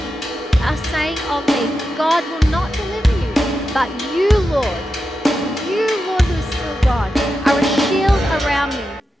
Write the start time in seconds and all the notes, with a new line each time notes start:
0.22 ride
0.53 kick, ride
0.84 ride
1.16 ride
1.48 snare, ride
1.79 ride
2.11 ride
2.42 kick, ride
2.74 ride
3.05 kick, ride
3.36 snare, ride
3.68 ride
3.99 ride
4.30 kick, ride
4.63 ride
4.94 ride
5.25 snare, ride
5.57 ride
5.88 ride
6.19 kick, ride
6.52 ride
6.83 kick, ride
7.15 snare
7.46 snare
7.62 snare
7.78 snare
8.08 kick, crash
8.40 closed hi-hat
8.71 closed hi-hat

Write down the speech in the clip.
are saying of me, God will not deliver you. But you, Lord, you, Lord, who is still God, are a shield around me